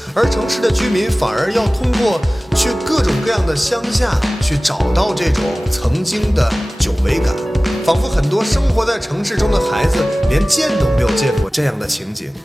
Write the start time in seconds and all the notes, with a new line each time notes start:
0.23 F#3 C#4 E4 A4, kick, closed hi-hat
0.41 closed hi-hat
0.52 closed hi-hat
0.70 kick, closed hi-hat
0.80 snare, clap, closed hi-hat
0.98 closed hi-hat
1.09 kick, closed hi-hat
1.27 closed hi-hat
1.38 closed hi-hat
1.55 snare, closed hi-hat
1.66 kick, closed hi-hat
1.84 kick, closed hi-hat
1.94 snare, clap, closed hi-hat
2.13 closed hi-hat
2.23 kick, closed hi-hat
2.41 closed hi-hat
2.52 F#3 C#4 E4 G#4, kick, closed hi-hat
2.61 A4
2.70 closed hi-hat
2.80 closed hi-hat
2.98 kick, closed hi-hat
3.08 snare, clap, closed hi-hat
3.27 closed hi-hat
3.38 kick, closed hi-hat
3.55 closed hi-hat
3.67 closed hi-hat
3.84 snare, closed hi-hat
3.95 kick, closed hi-hat
4.13 kick, closed hi-hat
4.23 snare, clap, closed hi-hat
4.41 kick, closed hi-hat
4.52 closed hi-hat
4.69 closed hi-hat
4.80 B1 F#3 B3 D4 A4, kick, closed hi-hat
4.98 closed hi-hat
5.09 closed hi-hat
5.27 C#2, kick, closed hi-hat
5.37 snare, clap, closed hi-hat
5.55 closed hi-hat
5.66 D2, kick, closed hi-hat
5.84 D2, closed hi-hat
5.95 closed hi-hat
6.12 snare, closed hi-hat
6.23 D2, kick, closed hi-hat
6.41 kick, closed hi-hat
6.51 snare, clap, closed hi-hat
6.70 closed hi-hat
6.80 B1, kick, closed hi-hat
6.98 C2, closed hi-hat
7.08 B1 F#3 B3 D4 A4, kick, closed hi-hat
7.27 closed hi-hat
7.38 closed hi-hat
7.55 A1, kick, closed hi-hat
7.65 snare, clap, closed hi-hat
7.84 closed hi-hat
7.95 F#1, kick, closed hi-hat
8.12 F#1, closed hi-hat
8.23 closed hi-hat
8.41 snare, closed hi-hat
8.52 A1, kick, closed hi-hat
8.70 kick, closed hi-hat
9.37 F#1 F#3 C#4 E4 A4 B4, kick, closed hi-hat
9.55 closed hi-hat
9.66 closed hi-hat
9.84 A1, kick, closed hi-hat
9.94 C#5, snare, clap, closed hi-hat
10.12 closed hi-hat
10.23 F#1 D5, kick, closed hi-hat
10.41 closed hi-hat
10.52 C#5, closed hi-hat
10.69 snare, closed hi-hat
10.80 A1, kick, closed hi-hat
10.98 kick, closed hi-hat
11.08 A4, snare, clap, closed hi-hat
11.27 closed hi-hat
11.38 E1, kick, closed hi-hat